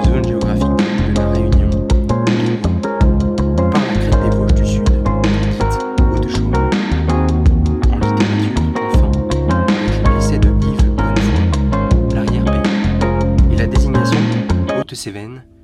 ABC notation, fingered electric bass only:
X:1
M:4/4
L:1/16
Q:1/4=81
K:Db
V:1 name="Fingered electric bass" clef=bass
B,,, z B,,, D,, z F,,,4 z2 B,,2 z F,, z | D,, z D,, F,, z A,,,4 z2 A,,,2 z A,,, z | A,,, z A,,, C,, z E,,4 z2 A,,2 z E,, z | D,, z D,, F,, z A,,,4 z2 A,,,2 F,, D,, A,,, |
B,,, z B,,, D,, z F,,,4 z2 B,,2 z F,, z |]